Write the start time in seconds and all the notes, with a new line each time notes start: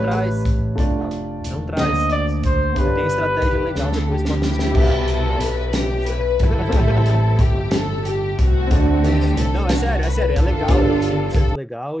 Already playing: A1 A2 A3 E4 G4 B4 C#5
0.11 closed hi-hat
0.45 kick, closed hi-hat
0.75 F1 A3 D4 F4 D5, kick, closed hi-hat
1.11 closed hi-hat
1.44 E1, closed hi-hat
1.76 D2 D3 A#3 D4 F#4 C5 D#5, snare, closed hi-hat
2.10 D5, closed hi-hat
2.43 C5, kick, closed hi-hat
2.72 B3 D4
2.76 G1 G2 G4 B4, kick, closed hi-hat
2.80 C#5
2.87 D5
3.09 closed hi-hat
3.42 F1 G4, kick, closed hi-hat
3.75 D2 A4, snare
3.92 snare
4.11 G4
4.25 snare
4.42 B3 E4 G4, snare
4.59 snare
4.71 C2 B2 E4 G4
4.75 B4 E5, kick, crash
5.08 A4, closed hi-hat
5.39 B1 B4, closed hi-hat
5.73 G4, snare, closed hi-hat
6.06 B4, closed hi-hat
6.39 G1 C4 E4 A4, kick, closed hi-hat
6.69 A1 A2 G3 C4, kick, closed hi-hat
6.74 A4 E5
7.06 closed hi-hat
7.38 G1 G4, kick, closed hi-hat
7.71 A4, snare, closed hi-hat
8.05 G4, closed hi-hat
8.39 C2 A3 C4 F#4, kick, closed hi-hat
8.67 D3 C4 F4
8.71 D2 A4 D5, kick, closed hi-hat
8.75 D4
9.04 G4, closed hi-hat
9.36 C2 A4, closed hi-hat
9.69 F#4, snare, closed hi-hat
10.03 B4, closed hi-hat
10.36 F#1 D4 F4 A4, kick, closed hi-hat
10.67 G1 G2 B3 F4 G4, kick, closed hi-hat
10.71 C#5
10.78 D5
11.02 closed hi-hat
11.34 F1 A4, kick, closed hi-hat